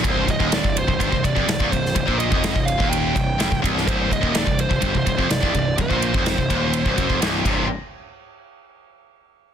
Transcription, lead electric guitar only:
\new Staff \with { instrumentName = "Lead electric guitar" } { \time 4/4 \key c \minor \tempo 4 = 126 c''8 ees''8 d''8 c''8 c''8 d''4 c''8 | c''8 ees''4 f''8 g''4. r8 | c''8 ees''8 d''8 c''8. c''8. d''4 | c''2. r4 |
r1 | }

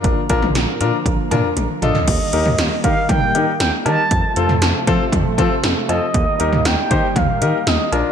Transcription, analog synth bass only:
\new Staff \with { instrumentName = "Analog synth bass" } { \clef bass \time 4/4 \key ees \lydian \tempo 4 = 118 bes,,16 r16 bes,,16 bes,,16 bes,,16 r16 bes,16 r16 bes,,16 r16 bes,16 r16 bes,,16 r16 bes,,16 r16 | ees,16 r16 ees,16 ees,16 ees,16 r16 ees16 r16 ees,16 r16 ees16 r16 ees,16 r16 ees16 r16 | f,16 r16 f,16 f,16 f,16 r16 f16 r16 f,16 r16 f16 r16 f,16 r16 f,16 r16 | ees,16 r16 ees,16 ees,16 ees,16 r16 ees16 r16 ees,16 r16 ees16 r16 ees,16 r16 bes,,16 r16 | }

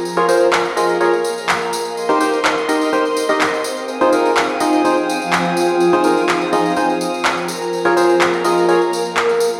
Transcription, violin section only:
\new Staff \with { instrumentName = "Violin section" } { \time 4/4 \key f \minor \tempo 4 = 125 <aes' bes' bes''>1 | <bes' ees'' c'''>1 | <aes' f'' ees'''>1~ | <aes' f'' ees'''>2.~ <aes' f'' ees'''>8 <aes' bes' bes''>8~ |
<aes' bes' bes''>1 | }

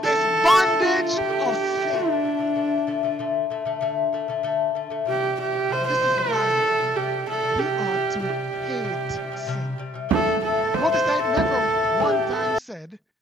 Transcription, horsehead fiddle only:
\new Staff \with { instrumentName = "Horsehead fiddle" } { \time 4/4 \tempo 4 = 95 a'4~ a'16 f'8 g'8 g'8. d'4~ | d'4 r2. | g'8 g'8 c''16 c''8 a'4~ a'16 g'8 a'8 | g'4 g'2~ g'8 r8 |
a'8 a'8 c''16 c''8 a'4~ a'16 g'8 a'8 | }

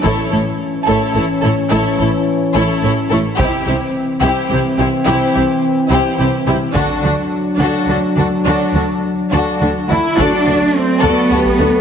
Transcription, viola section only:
\new Staff \with { instrumentName = "Viola section" } { \time 6/8 \key d \mixolydian \tempo 4. = 71 e'8 e'8 r8 e'8 e'8 e'8 | e'8 e'8 r8 e'8 e'8 e'8 | e'8 e'8 r8 e'8 e'8 e'8 | e'8 e'8 r8 e'8 e'8 e'8 |
d'8 d'8 r8 d'8 d'8 d'8 | d'8 d'8 r8 d'8 d'8 d'8 | fis'8 fis'8 r8 fis'8 fis'8 fis'8 | }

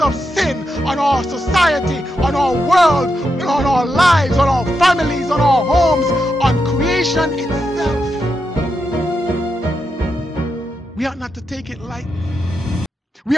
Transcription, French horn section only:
\new Staff \with { instrumentName = "French horn section" } { \time 6/8 \key ees \dorian \tempo 4. = 56 ees'4. ges'4. | f'4. c'4 r8 | f'4. c''4. | bes'4. aes'4 ges'8 |
f'4. ees'4 bes8 | r2. | }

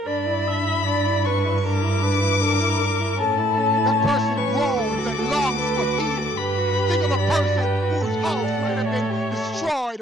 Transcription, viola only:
\new Staff \with { instrumentName = "Viola" } { \time 4/4 \key a \mixolydian \tempo 4 = 75 d''8 e''8 d''8 b'8 bes'8 b'8 bes'4 | a'4 cis''8 b'8 a'8 fis'8 b'8 a'8 | b'4 d''8 b'8 a'8 d''8 cis''4 | }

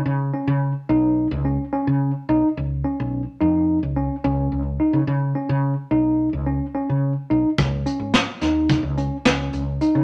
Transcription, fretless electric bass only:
\new Staff \with { instrumentName = "Fretless electric bass" } { \clef bass \time 9/8 \key des \mixolydian \tempo 4. = 72 des8 r16 des8 r16 ces,8. des,8 r8 des8 r16 ces,16 r16 | des,8 r16 ces,8 r16 f,8. des,8 r16 des,8 des,8 r16 des16 | des8 r16 des8 r16 ces,8. des,8 r8 des8 r16 ces,16 r16 | des,8 r16 aes,,8 r16 ees,8. des,8 r16 des,8 des,8 r16 des16 | }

